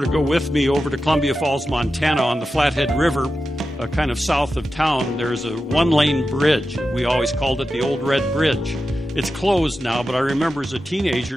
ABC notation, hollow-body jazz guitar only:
X:1
M:4/4
L:1/16
Q:"Swing 16ths" 1/4=85
K:Dm
V:1 name="Hollow-body jazz guitar"
z6 d f4 g e3 d | f12- f2 z2 | G2 A4 c2 d3 =B3 ^c2- | ^c12 z4 |]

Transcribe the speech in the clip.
to go with me over to Columbia Falls, Montana, on the Flathead River, uh, kind of south of town, there's a one lane bridge. We always called it the Old Red Bridge. It's closed now, but I remember as a teenager